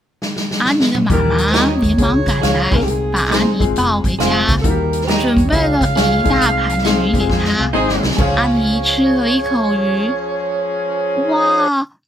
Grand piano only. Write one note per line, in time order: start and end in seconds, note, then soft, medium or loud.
1.10 1.47 G3 medium
1.10 1.47 A#3 medium
1.10 1.47 D#4 medium
1.10 1.47 G4 loud
1.53 1.91 G3 medium
1.53 1.91 A#3 medium
1.53 1.91 D#4 medium
1.53 1.61 F4 medium
1.60 1.94 G4 medium
1.98 2.35 G#3 medium
1.98 2.35 C#4 medium
1.98 2.35 F4 medium
1.98 2.36 G#4 medium
2.42 2.69 G#3 medium
2.42 2.71 C#4 medium
2.42 2.72 F4 medium
2.42 2.70 G#4 medium
2.71 3.22 G#3 medium
2.71 3.22 C4 medium
2.71 3.22 D#4 medium
2.71 3.22 G#4 medium
3.31 3.58 G#3 medium
3.31 3.58 C4 medium
3.31 3.60 D#4 medium
3.31 3.59 G#4 medium
3.59 4.10 G#3 medium
3.59 4.10 C4 medium
3.59 4.10 F4 medium
3.59 4.11 G#4 medium
4.19 4.56 G#3 medium
4.19 4.56 C4 medium
4.19 4.57 F4 medium
4.19 4.57 G#4 loud
4.64 5.01 G3 medium
4.64 5.01 A#3 medium
4.64 5.01 D#4 medium
4.64 4.71 F#4 medium
4.70 5.04 G4 loud
5.08 5.45 G3 medium
5.08 5.45 A#3 medium
5.08 5.45 D#4 medium
5.08 5.45 G4 medium
5.52 5.89 G#3 medium
5.52 5.89 C#4 medium
5.52 5.89 F4 medium
5.52 5.90 G#4 medium
5.95 6.23 G#3 medium
5.95 6.25 C#4 medium
5.95 6.26 F4 medium
5.95 6.24 G#4 medium
6.24 6.75 G#3 loud
6.24 6.29 B3 medium
6.24 6.76 D#4 medium
6.24 6.76 G#4 loud
6.30 6.78 C4 medium
6.85 7.12 G#3 medium
6.85 7.13 C4 medium
6.85 7.14 D#4 medium
6.85 7.14 G#4 medium
7.14 7.65 G#3 medium
7.14 7.65 C4 medium
7.14 7.65 F4 medium
7.14 7.18 G4 medium
7.20 7.68 G#4 medium
7.74 8.11 G#3 medium
7.74 8.11 C4 medium
7.74 8.11 D#4 medium
7.74 8.11 G#4 loud
8.16 11.68 G#3 medium
8.16 11.68 C#4 medium
8.16 11.68 F4 medium
8.21 11.68 G#4 medium